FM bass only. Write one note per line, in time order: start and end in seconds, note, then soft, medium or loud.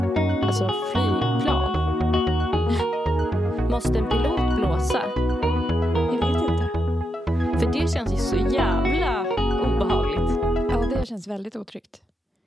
0.16 0.35 F#2 loud
0.42 0.70 G#2 medium
0.95 1.14 F#2 loud
1.22 1.40 A#2 medium
1.48 1.66 C#2 medium
1.74 1.93 D#2 loud
2.01 2.19 D#2 loud
2.27 2.45 D#2 loud
2.53 2.81 E2 medium
3.06 3.24 D#2 medium
3.32 3.51 F#2 medium
3.58 3.77 A#1 medium
3.85 4.03 B1 loud
4.11 4.29 B1 medium
4.37 4.56 B1 loud
4.64 4.91 C#2 medium
5.16 5.35 B1 medium
5.43 5.61 D#2 medium
5.69 6.06 E2 loud
6.22 6.40 E2 medium
6.48 6.66 E2 loud
6.74 7.02 E2 medium
7.27 7.45 E2 loud
7.53 7.72 D#2 medium
7.80 7.98 E2 medium
8.06 8.24 F#1 loud
8.32 8.51 F#1 loud
8.58 8.86 F#1 loud
8.85 9.12 G#1 medium
9.37 9.56 F#1 medium
9.64 9.82 A#1 medium
9.90 10.08 F#1 loud
10.16 10.35 E1 loud
10.43 10.61 E1 medium
10.69 10.87 E1 loud
10.95 11.04 F#1 medium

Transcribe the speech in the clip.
alltså, flygplan? Måste en pilot blåsa? Jag vet inte. För det känns ju så jävla obehagligt. Ja, det känns väldigt otryggt.